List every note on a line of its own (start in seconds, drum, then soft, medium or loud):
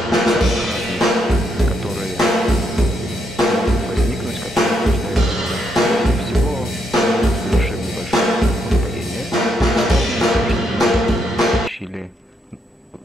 0.12 snare loud
0.26 snare loud
0.41 kick loud
0.41 crash loud
0.71 open hi-hat medium
1.00 snare loud
1.00 open hi-hat soft
1.30 kick medium
1.30 open hi-hat medium
1.59 kick loud
1.59 open hi-hat medium
1.89 open hi-hat medium
2.19 snare loud
2.19 open hi-hat medium
2.48 kick medium
2.48 open hi-hat medium
2.78 kick loud
2.78 open hi-hat medium
3.08 open hi-hat medium
3.38 snare loud
3.38 open hi-hat medium
3.67 kick medium
3.67 open hi-hat medium
3.97 kick loud
3.97 open hi-hat medium
4.27 open hi-hat medium
4.56 snare loud
4.56 open hi-hat medium
4.86 kick medium
4.86 open hi-hat medium
5.16 kick loud
5.16 crash medium
5.46 open hi-hat medium
5.75 snare loud
5.75 open hi-hat medium
6.05 kick medium
6.05 open hi-hat medium
6.35 kick loud
6.35 open hi-hat medium
6.65 open hi-hat medium
6.93 snare loud
6.93 open hi-hat medium
7.23 kick medium
7.23 open hi-hat medium
7.52 kick loud
7.52 open hi-hat medium
7.82 open hi-hat medium
8.12 snare loud
8.12 open hi-hat medium
8.42 kick medium
8.42 open hi-hat medium
8.71 kick loud
8.71 open hi-hat medium
9.01 open hi-hat medium
9.32 snare medium
9.60 kick medium
9.60 snare loud
9.76 snare medium
9.90 kick loud
9.90 crash loud
9.90 crash medium
10.20 snare loud
10.20 crash medium
10.35 kick medium
10.49 kick loud
10.49 crash medium
10.80 snare loud
10.80 crash medium
10.94 kick loud
11.08 kick loud
11.08 crash medium
11.38 snare loud
11.38 crash medium
11.53 kick medium